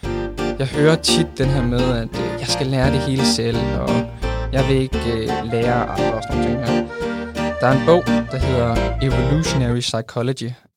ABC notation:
X:1
M:4/4
L:1/16
Q:"Swing" 1/4=172
K:Gm
V:1 name="Accordion"
z16 | z16 | z16 | z12 z2 f2- |
f2 g4 f4 d2 c2 B2- | B2 B2 d8- d2 =e2- | =e2 f4 e4 c2 B2 A2 |]
V:2 name="Steel-string acoustic guitar"
[D,F,B,DG]2 z2 [D,F,B,DG] z3 [D,F,B,DG]2 z2 [D,F,B,DG] z3 | [F,CE_A]2 z2 [F,CEA] z3 [F,_A,DFB]2 z2 [F,A,DFB] z3 | [E,G,B,DG]2 z2 [E,G,B,DG] z3 [E,G,B,DG]2 z2 [E,G,B,DG] z3 | [E,G,CGA]2 z2 [E,G,CGA] z3 [D,A,C^FA]2 z2 [D,A,CFA] z3 |
[D,F,B,DG]2 z2 [D,F,B,DG] z3 [D,F,B,DG]2 z2 [D,F,B,DG] z3 | [E,G,B,DG]2 z2 [E,G,B,DG] z3 [E,G,B,DG]2 z2 [E,G,B,DG] z3 | [=E,G,C=EB]2 z2 [E,G,CEB] z3 [E,G,CEB]2 z2 [E,G,CEB] z3 |]
V:3 name="Steel-string acoustic guitar"
[D,F,B,DG]2 z2 [D,F,B,DG] z3 [D,F,B,DG]2 z2 [D,F,B,DG] z3 | [F,CE_A]2 z2 [F,CEA] z3 [F,_A,DFB]2 z2 [F,A,DFB] z3 | [E,G,B,DG]2 z2 [E,G,B,DG] z3 [E,G,B,DG]2 z2 [E,G,B,DG] z3 | [E,G,CGA]2 z2 [E,G,CGA] z3 [D,A,C^FA]2 z2 [D,A,CFA] z3 |
[D,F,B,DG]2 z2 [D,F,B,DG] z3 [D,F,B,DG]2 z2 [D,F,B,DG] z3 | [E,G,B,DG]2 z2 [E,G,B,DG] z3 [E,G,B,DG]2 z2 [E,G,B,DG] z3 | [=E,G,C=EB]2 z2 [E,G,CEB] z3 [E,G,CEB]2 z2 [E,G,CEB] z3 |]
V:4 name="Upright bass" clef=bass
G,,,8 D,,8 | F,,,8 B,,,8 | E,,8 C,,4 B,,,4 | A,,,8 D,,8 |
G,,,8 D,,8 | E,,8 B,,,8 | =E,,4 A,,,4 B,,,4 C,,4 |]